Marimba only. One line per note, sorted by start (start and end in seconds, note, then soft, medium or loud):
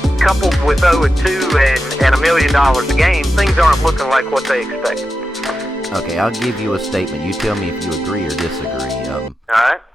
4.71 4.86 D5 medium
4.86 4.95 C5 medium
4.96 5.46 C5 medium
5.45 5.91 E5 loud
5.94 6.40 D5 medium
6.68 7.62 C5 loud
8.65 8.80 E5 medium
8.79 8.84 G5 medium
8.89 9.14 E5 medium
9.14 9.28 C5 medium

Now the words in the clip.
coupled with 0 and 2 and and a million dollars a game, things aren't looking like what they expect. Okay, I'll give you a statement. You tell me if you agree or disagree. Um, All right.